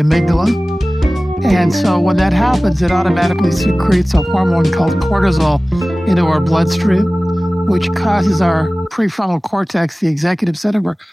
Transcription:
0.11 F2 D#3 A#3 C4 F4, kick, snare, ride
0.33 kick
0.46 G4, snare, hi-hat pedal, ride
0.68 ride
0.80 D2 A4, kick, ride
1.02 D3 F#3 C4 D#4 F#4, kick, ride
1.15 hi-hat pedal
1.37 F#2 G4
1.49 G2 G3 A#3 F4 A4, kick, ride
1.74 D4
1.84 snare, hi-hat pedal, ride
2.19 C2, kick, ride
2.41 A#3 E4 A4
2.53 snare, hi-hat pedal, ride
2.88 F2 F4, kick, ride
3.09 F3 C4 D#4 A#4
3.22 F#2 G4, snare, hi-hat pedal, ride
3.44 F3 C4 D#4, ride
3.57 C2 A4, kick, ride
3.92 snare, hi-hat pedal, ride
4.15 A#4, kick, ride
4.27 F2
4.64 snare, hi-hat pedal, ride
4.87 F#2 F3 C4 D#4 A#4, ride
5.01 C2, kick, ride
5.40 snare, hi-hat pedal, ride
5.72 F3
5.79 F2 C4 A4
5.90 E4
5.97 A4

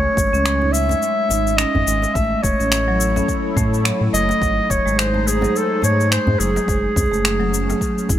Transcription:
Already playing: G#3 C#4 C#5
0.16 G#1, kick, djembe tone, cabasa
0.33 C#2 C#4, cabasa
0.46 finger snap, cabasa
0.61 D#4, djembe tone
0.72 E5, cabasa
0.89 G#3, djembe slap, djembe tone, cabasa
1.02 cabasa
1.29 G#1 D#4, djembe tone, cabasa
1.47 cabasa
1.57 C#4 D#5, finger snap, cabasa
1.75 G#1, djembe bass
1.87 G#1 G#3, cabasa
2.02 djembe slap, cabasa
2.14 A1 A3 E5, kick, cabasa
2.33 C#5
2.42 E1 E4 C#5, kick, cabasa
2.55 A4
2.60 A1 C#4, cabasa
2.72 finger snap, cabasa
2.88 F#3
3.00 cabasa
3.16 C#4, djembe slap, djembe tone, cabasa
3.28 kick, cabasa
3.56 A2 A3, kick, djembe bass, cabasa
3.74 cabasa
3.85 F#3, finger snap, cabasa
4.01 A2
4.13 F#1 A3 D#5, cabasa
4.29 djembe slap, cabasa
4.41 G#1 F#3, kick, cabasa
4.46 D#4
4.59 G#4
4.64 C5
4.70 D#1 C#5, kick, djembe tone, cabasa
4.86 G#1 G#3, cabasa
4.99 C5, finger snap, cabasa
5.14 A3, djembe tone
5.27 G#4, cabasa
5.41 F#3, djembe slap, djembe tone, cabasa
5.56 A4, cabasa
5.82 G#2 A3 C#5, djembe tone, cabasa
6.00 cabasa
6.11 G#3 C5, finger snap, cabasa
6.27 G#2, djembe bass
6.39 F#1 F#3 G#4, cabasa
6.56 djembe slap, cabasa
6.67 F#1 F#3 G#3, kick, cabasa
6.96 C#2 C#4, kick, djembe tone, djembe bass, cabasa
7.11 F#1 A3, cabasa
7.25 finger snap, cabasa
7.40 F#3, djembe tone
7.54 cabasa
7.69 A3, djembe slap, djembe tone, cabasa
7.81 kick, cabasa
7.98 cabasa
8.09 F#1 E4, kick, djembe bass, cabasa

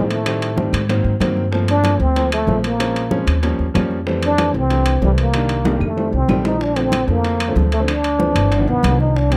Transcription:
Already playing: A2 D#3 F3 G#3 A#3 C4
0.09 A3, high bongo, high conga, high timbale
0.25 D#3 G3 A3 C4, high bongo, high conga, high timbale, claves
0.42 high conga, high timbale
0.56 D#3 G3 A3 C4, high bongo, high conga
0.73 G#2, high bongo, high conga, high timbale, claves
0.89 D#3 F#3 A#3 C4, high bongo, high conga, high timbale
1.04 G#2, high bongo, high conga
1.20 G2 D#3 F#3 A#3 C4, high bongo, low bongo, high conga, high timbale, claves
1.37 high bongo, high conga
1.52 F3 A3 A#3 C4, high bongo, high conga
1.68 D4, high conga, high timbale
1.84 F3 A3 A#3 C4, high bongo, high conga, high timbale, claves
2.00 D2 C4, high bongo, high conga
2.16 F3 A3 A#3 C4, high bongo, high conga, high timbale
2.32 A3, high bongo, high conga, high timbale, claves
2.47 A#1 F3 A3 A#3 C4, high bongo, low bongo, high conga
2.64 A#3, high bongo, high conga, high timbale
2.79 F3 G#3 C4 C#4, high bongo, high conga, high timbale, claves
2.95 high conga, high timbale
3.11 F3 G#3 C4 C#4, high bongo, high conga
3.27 D#2, high bongo, high conga, high timbale, claves
3.43 F3 G3 A#3 C#4, high bongo, high conga, high timbale
3.59 D#2, high bongo, high conga
3.74 F2 F3 G3 A#3 C#4, high bongo, low bongo, high conga, high timbale, claves
3.91 high bongo, high conga
4.07 E3 G3 A3 C4, high bongo, high conga
4.23 D4, high conga, high timbale
4.38 E3 G3 A3 C4, high bongo, high conga, high timbale, claves
4.54 C2 C4, high bongo, high conga
4.70 E3 G3 A3 D4, high bongo, high conga, high timbale
4.86 high bongo, high conga, high timbale, claves
5.02 C2 E3 G3 A3 C4, high bongo, low bongo, high conga
5.18 A#3, high bongo, high timbale
5.34 D#3 G3 A#3 D4, high bongo, high conga, high timbale, claves
5.49 high conga, high timbale
5.65 D#3 G3 A#3 D4, high bongo, high conga, high timbale
5.80 F2, high conga, claves
5.85 A3
5.96 D#3 G3 A3 C4, high conga, low timbale
6.12 C2 C4, high conga
6.28 A#1 D#3 G3 A3 C4, low bongo, high conga, low timbale, claves
6.45 D#4, low bongo, high conga, low timbale
6.60 D4, high bongo, high conga
6.76 D3 F3 A3 C4, high conga, high timbale
6.92 high bongo, high conga, high timbale, claves
7.08 F2 D3 F3 A3 A#3 C4, high bongo, high conga
7.24 high bongo, high conga, high timbale
7.40 high bongo, high conga, high timbale, claves
7.47 D3 F3 A3 C4
7.56 D2, high bongo, low bongo, high conga
7.72 A3, high bongo, high conga, high timbale
7.79 D3 F3 A3 C4
7.88 D4, high bongo, high conga, high timbale, claves
8.04 high conga, high timbale
8.19 E3 F3 A3 C4, high bongo, high conga
8.35 G1, high bongo, high conga, high timbale, claves
8.51 high bongo, high conga, high timbale
8.58 D#3 F3 B3 D4
8.67 B1 B3, high bongo, high conga
8.83 C2, high bongo, low bongo, high conga, high timbale, claves
8.90 D#3 F3 B3 D4
8.99 D#4, high bongo, high conga
9.15 D4, high bongo, high conga
9.30 D#3 G3 A#3 C4 D4, high conga, high timbale

